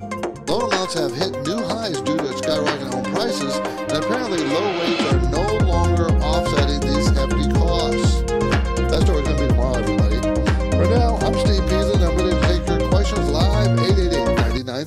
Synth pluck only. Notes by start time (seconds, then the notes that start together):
0.12 C5
0.23 F4
0.48 G#4
0.60 C5
0.72 F5
0.85 C5
0.97 F4
1.21 G4
1.34 C5
1.45 D#5
1.58 C5
1.70 D#4
1.94 G4
2.07 C5
2.19 G4
2.31 C5
2.43 D#5
2.56 C5
2.67 D#4
2.92 G4
3.04 C5
3.16 G4
3.29 C5
3.41 D#5
3.53 C5
3.65 G4
3.78 C5
3.89 D#5
4.02 C5
4.14 G4
4.26 C5
4.38 G4
4.51 C5
5.11 F4 F5
5.36 G#4 G#5
5.48 C5 C6
5.60 F5 F6
5.73 C5 C6
5.85 F4 F5
6.09 G#4 G#5
6.21 C5 C6
6.33 F5 F6
6.46 C5 C6
6.58 F4 F5
6.82 G#4 G#5
6.94 C5 C6
7.06 F5 F6
7.19 C5 C6
7.31 F4 F5
7.55 G#4 G#5
7.68 C5 C6
7.80 F5 F6
7.92 C5 C6
8.04 F4 F5
8.28 G#4 G#5
8.41 C5 C6
8.53 F5 F6
8.65 C5 C6
8.77 F4 F5
9.02 G4 G5
9.14 C5 C6
9.26 D#5 D#6
9.38 C5 C6
9.50 D#4 D#5
9.75 G4 G5
9.87 C5 C6
9.99 D#5 D#6
10.12 C5 C6
10.23 D#4 D#5
10.48 G4 G5
10.60 C5 C6
10.72 D#5 D#6
10.85 C5 C6
10.97 D#4 D#5
11.21 G4 G5
11.34 C5 C6
11.45 D#5 D#6
11.58 C5 C6
11.70 D#4 D#5
11.94 G4 G5
12.07 C5 C6
12.19 D#5 D#6
12.31 C5 C6
12.43 D#4 D#5
12.67 G4 G5
12.80 C5 C6
12.92 F5 F6
13.04 C#5 C#6
13.16 F4 F5
13.40 A#4 A#5
13.53 C#5 C#6
13.65 F5 F6
13.77 C#5 C#6
13.89 F4 F5
14.14 A#4 A#5
14.26 C#5 C#6
14.38 F5 F6
14.51 C#5 C#6